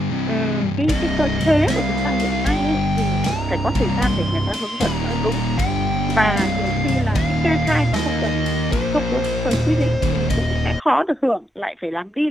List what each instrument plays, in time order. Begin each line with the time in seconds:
Already playing: distorted electric guitar G2 D3 G3
0.10 distorted electric guitar C2 G2 C3
0.62 distorted electric guitar C2 G2
0.88 picked electric bass C1, distorted electric guitar C2 G2 C3, lead electric guitar D#5, kick, ride
1.39 picked electric bass C1, distorted electric guitar C2 G2, ride
1.67 picked electric bass C2, distorted electric guitar C3 G3 C4, lead electric guitar F5, snare, ride
1.96 snare
2.20 ride
2.45 picked electric bass G1, distorted electric guitar G2 D3 G3, lead electric guitar G5, kick, ride
2.98 ride
3.24 picked electric bass C1, distorted electric guitar C2 G2, lead electric guitar A#5, snare, ride
3.75 picked electric bass C1, distorted electric guitar C2 G2 C3, kick, ride
4.02 picked electric bass C1, distorted electric guitar C2 G2, lead electric guitar C6, kick, ride
4.54 ride
4.80 picked electric bass D#1, distorted electric guitar D#2 A#2 D#3, lead electric guitar A#5, snare, ride
5.09 snare
5.32 ride
5.58 picked electric bass G1, distorted electric guitar G2 D3 G3, lead electric guitar G5, kick, ride
6.10 ride
6.36 picked electric bass C1, distorted electric guitar C2 G2 C3, lead electric guitar F5, snare, ride
6.65 snare
6.87 picked electric bass C1, distorted electric guitar C2 G2, ride
7.15 picked electric bass D#1, distorted electric guitar D#2 A#2 D#3, lead electric guitar F5, kick, ride
7.66 picked electric bass D#1, distorted electric guitar D#2 A#2, ride
7.92 picked electric bass D#2, distorted electric guitar D#3 A#3 D#4, lead electric guitar D#5, ride
7.96 snare
8.22 snare
8.46 ride
8.72 picked electric bass A#1, distorted electric guitar A#2 F3 A#3, lead electric guitar C5, kick, ride
9.24 ride
9.50 picked electric bass D#1, distorted electric guitar D#2 A#2, snare, ride
9.79 snare
10.02 picked electric bass D#1, distorted electric guitar D#2 A#2 D#3, kick, ride
10.30 picked electric bass D#1, distorted electric guitar D#2 A#2, lead electric guitar D#5, kick, ride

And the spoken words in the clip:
uh, cái cái cơ chế của chúng ta hiện nay ấy, thì phải có thời gian để người ta hướng dẫn cho nó đúng. Và nhiều khi là cái kê khai mà không chuẩn không đúng với quy định thì cũng sẽ khó được hưởng lại phải làm đi